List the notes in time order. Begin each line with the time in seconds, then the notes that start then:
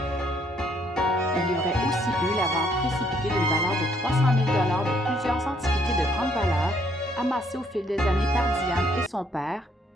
Already playing: C#2 F4 G#4 C#5 F5
0.19 F4 G#4 C#5 F5
0.58 F2 F4 G#4 C#5 F5
0.96 F#2 F#4 A#4 C#5 F#5
1.17 D#5
1.35 F#4 A#4 C#5 F5 F#5
1.55 F#5
1.73 A#2 F#4 A#4 C#5 F#5 G#5
1.93 A#4 C#5 F#5 A#5
2.12 F#2 F#4 A#4 C#5 F#5 C#6
2.51 F#4 A#4 C#5 F#5
2.71 C2 F#5
2.91 A#1 F#4 A#4 C#5 F#5
3.10 G#1 A#4 C#5 F#5 A#5
3.29 G#2 D#4 G#4 C5 F#5 C6
3.70 D#4 G#4 C5 F#5 G#5
4.08 C3 D#4 G#4 C5 F#5
4.27 G#4 C5 F#5 G#5
4.47 G#2 D#4 G#4 C5 F#5
4.85 D#4 G#4 C5 F#5
5.05 G#4 C5 F#5
5.24 D#2 D#4 G#4 C5 F#5
5.63 C#2 F4 G#4 C#5 F5 G#5
5.84 G#5
6.03 F4 G#4 C#5 F5
6.22 G#4 C#5 F5
6.41 F2 F4 G#4 C#5 F5
6.70 D#5
6.79 C#5
7.98 C#2 F4 G#4 C#5 F5
8.17 G#5
8.37 F4 G#4 C#5 F5
8.56 G#4 C#5 F5
8.61 F#5
8.75 F2 F4 G#4 C#5 F5
8.94 D#5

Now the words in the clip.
Il y aurait aussi eu la vente précipitée d'une valeur de 300 000 de plusieurs antiquités de grande valeur amassées au fil des années par Diane et son père,